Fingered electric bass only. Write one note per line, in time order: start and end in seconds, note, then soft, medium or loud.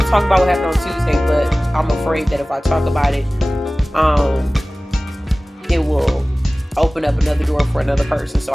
0.00 0.52 C2 loud
0.99 1.12 A#1 medium
1.14 1.46 C#2 medium
1.52 2.18 A#1 medium
2.66 2.99 F1 medium
3.04 3.56 G#1 loud
4.02 4.16 C#2 medium
4.18 4.50 C2 medium
5.70 6.03 C#2 medium
6.08 6.60 C2 loud
7.07 7.20 A#1 medium
7.21 7.54 C#2 medium
7.60 8.25 A#1 medium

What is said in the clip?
to talk about what happened on Tuesday, but I'm afraid that if I talk about it, um, it will open up another door for another person. So